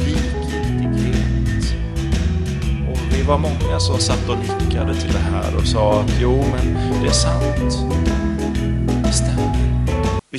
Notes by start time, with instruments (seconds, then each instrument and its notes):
Already playing: clean electric guitar E2 B2, fingered electric bass E2, reed electric piano B4
0.12 fingered electric bass D2, clean electric guitar E2 C#3, kick, snare, closed hi-hat
0.34 reed electric piano G#4
0.47 clean electric guitar E2 C#3, snare, closed hi-hat
0.53 reed electric piano G#4
0.62 fingered electric bass B1, clean electric guitar E2 B2, kick, closed hi-hat
0.70 reed electric piano F#4
0.85 reed electric piano G#3 E4
0.96 clean electric guitar E2 B2, snare, closed hi-hat
1.12 fingered electric bass B1, clean electric guitar E2 C#3, kick, snare, closed hi-hat
1.45 fingered electric bass G#1, clean electric guitar E2 C#3, snare, closed hi-hat
1.62 fingered electric bass A1, clean electric guitar A2 E3, kick, snare, closed hi-hat
1.95 fingered electric bass C#2, clean electric guitar A2 E3, snare, closed hi-hat
2.12 fingered electric bass E2, clean electric guitar A2 F#3, kick, snare, closed hi-hat
2.45 fingered electric bass C#2, clean electric guitar A2 F#3, snare, closed hi-hat
2.61 fingered electric bass C#2, clean electric guitar A2 E3, kick, closed hi-hat
2.94 fingered electric bass C#2, clean electric guitar A2 E3, snare, closed hi-hat
3.10 fingered electric bass E2, clean electric guitar A2 F#3, kick, snare, closed hi-hat
3.43 clean electric guitar A2 F#3, snare, closed hi-hat
3.59 fingered electric bass F#2, clean electric guitar A2 E3, reed electric piano A#4, kick, closed hi-hat
3.65 reed electric piano B4
3.92 clean electric guitar A2 E3, fingered electric bass A2, snare, closed hi-hat
4.08 fingered electric bass G2, clean electric guitar A2 F#3, kick, snare, closed hi-hat
4.32 reed electric piano G4
4.42 clean electric guitar A2 F#3, snare, closed hi-hat
4.49 reed electric piano G4
4.58 fingered electric bass E2, clean electric guitar A2 E3, kick, closed hi-hat
4.65 reed electric piano F#4
4.79 reed electric piano C#4 E4
4.92 clean electric guitar A2 E3, snare, closed hi-hat
5.08 fingered electric bass E2, clean electric guitar A2 F#3, kick, snare, closed hi-hat
5.42 fingered electric bass D#2, clean electric guitar A2 F#3, snare, closed hi-hat
5.58 fingered electric bass E1, clean electric guitar E2 B2, kick, closed hi-hat
5.90 fingered electric bass G#1, clean electric guitar E2 B2, reed electric piano B3 D4 F#4 G#4, snare, closed hi-hat
6.08 fingered electric bass B1, clean electric guitar E2 C#3, kick, snare, closed hi-hat
6.41 fingered electric bass G#1, clean electric guitar E2 C#3, reed electric piano B3 D4 F#4 G#4, snare, closed hi-hat
6.58 fingered electric bass G#1, clean electric guitar E2 B2, reed electric piano E4, kick, snare, closed hi-hat
6.76 reed electric piano G4
6.91 fingered electric bass G#1, clean electric guitar E2 B2, reed electric piano B3 D4 F#4 G#4, snare, closed hi-hat
6.95 reed electric piano B4
7.07 fingered electric bass B1, clean electric guitar E2 C#3, reed electric piano C#5 D5, kick, snare, closed hi-hat
7.40 clean electric guitar E2 C#3, reed electric piano B3 D4 F#4 G#4, snare, closed hi-hat
7.56 fingered electric bass C#2, clean electric guitar E2 B2, kick, closed hi-hat
7.61 reed electric piano B4
7.78 reed electric piano G4
7.89 fingered electric bass E2, clean electric guitar E2 B2, reed electric piano B3 D4 F#4 B4, snare, closed hi-hat
7.94 reed electric piano E4
8.06 fingered electric bass D2, clean electric guitar E2 C#3, kick, snare, closed hi-hat
8.10 reed electric piano G#3 E4
8.37 clean electric guitar E2 C#3, reed electric piano B3 D4 F#4 G#4, snare, closed hi-hat
8.54 fingered electric bass B1, clean electric guitar E2 B2, kick, closed hi-hat
8.88 clean electric guitar E2 B2, reed electric piano B3 D4 F#4 G#4, snare, closed hi-hat
9.04 fingered electric bass B1, clean electric guitar E2 C#3, reed electric piano E5, kick, snare, closed hi-hat
9.36 fingered electric bass G#1, clean electric guitar E2 C#3, reed electric piano B3 D4 F#4 G#4 G#5, snare, closed hi-hat
9.53 fingered electric bass B1, clean electric guitar B2 F#3, kick, snare, closed hi-hat
9.86 fingered electric bass D#2, clean electric guitar B2 F#3, reed electric piano C#4 D#4 F#4 A4 C5, snare, closed hi-hat
9.92 reed electric piano A4 C#5
10.02 fingered electric bass F#2, clean electric guitar B2 G#3, kick, snare, closed hi-hat
10.07 reed electric piano A4 C#5